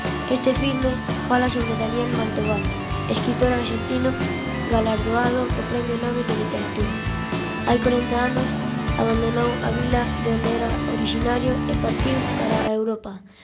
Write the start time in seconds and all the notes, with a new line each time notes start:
Already playing: D3 A3 D4
0.02 D2 D3 A3 C#5, snare, open hi-hat
0.07 D4 F#4
0.30 B2 A3 D4 F#4
0.44 snare
0.53 D3 D5, kick, open hi-hat
0.81 D2 D3 A3 D4 F#4, kick
0.86 A3
1.07 D2 D3 A3 D4, snare, open hi-hat
1.12 F#4
1.34 F#1 C#5
1.47 kick
1.58 G1 G2 D3 G3 D5, kick, open hi-hat
1.86 G1
2.09 G1 G5, open hi-hat
2.13 snare
2.39 E2
2.44 E5
2.62 G2 D3 D5, kick, open hi-hat
2.68 G3
2.80 C#5
2.90 G1 G2 D3 G3, kick
3.16 G1 G2 D3 G3, snare, open hi-hat
3.43 F1 F2 C3 F3 E5, kick
3.68 F1 F5, open hi-hat
3.93 F1
4.19 F1 C6, snare, open hi-hat
4.45 D2 F2 C3 F3
4.54 B5
4.59 snare
4.71 F2 C3 F3 E5, kick, open hi-hat
4.90 F5
4.98 F1 F2 C3 F3, kick
5.23 F1, snare, open hi-hat
5.49 A1 A2 E3 A3, kick
5.75 A1, open hi-hat
6.03 A1
6.28 A1, snare, open hi-hat
6.55 G2 A2 E3 A3 F#5
6.79 A2 E3 A3, kick, open hi-hat
6.83 E5
7.05 A1 A2 E3 A3, kick
7.32 A1 A5, snare, open hi-hat
7.46 snare
7.58 G1
7.67 C#5
7.71 kick
7.83 D2 D3 A3 D4 D5, kick, open hi-hat
8.01 B4
8.10 D2
8.36 D2, snare, open hi-hat
8.62 B2
8.76 snare
8.87 D3 A3 D5, kick, open hi-hat
8.92 D4
9.14 D2 D3 A3 D4, kick
9.40 D2 D3 A3 D4 F#5, snare
9.66 B1, mid tom
9.79 floor tom
9.91 D2 D3 A3 D4, kick, crash
10.18 D2
10.44 D2, snare, open hi-hat
10.70 D3 A3 D4, kick
10.95 D2, open hi-hat
11.21 kick
11.48 D2, kick
11.74 kick
11.87 snare
11.98 G1 G2 D3 G3 B3 C#4 D4, kick, crash
12.22 G2 D3 G3 B3 D4, crash
12.27 D4
12.49 C#2 G2 D3 G3 B3 D4, snare, crash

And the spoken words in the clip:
Este filme fala sobre Daniel Mantovani, escritor argentino galardoado co Premio Nobel de Literatura. Hai 40 anos abandonou a vila de onde era originario e partiu cara a Europa,